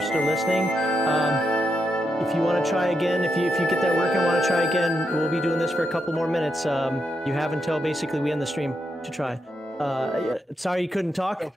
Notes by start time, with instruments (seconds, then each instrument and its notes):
Already playing: bassoon G#2, clarinet C4
0.09 bassoon A2, french horn E3, oboe A4, flute C7
0.75 flute G6
1.41 flute A6
2.05 french horn D3, clarinet D4, oboe A4
3.03 bassoon C2, french horn E3, clarinet C4, oboe A4, flute A6
4.04 flute G6
5.07 bassoon D2, french horn F3, clarinet B3, oboe B4, flute F6
6.15 bassoon E2, french horn E3, clarinet B3, oboe B4, flute G#5
7.28 clarinet E4
7.84 clarinet D4
8.38 clarinet C4
8.93 clarinet B3
9.46 bassoon A2, french horn A3, flute C5, oboe E5
9.73 french horn C4, flute A4
10.00 french horn A3, clarinet G4, flute C5
10.26 french horn C4, flute A4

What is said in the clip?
still listening, um, if you want to try again, if you if you get that work and want to try again, we'll be doing this for a couple more minutes. Um, you have until basically we end the stream to try. Uh, yeah, sorry you couldn't talk.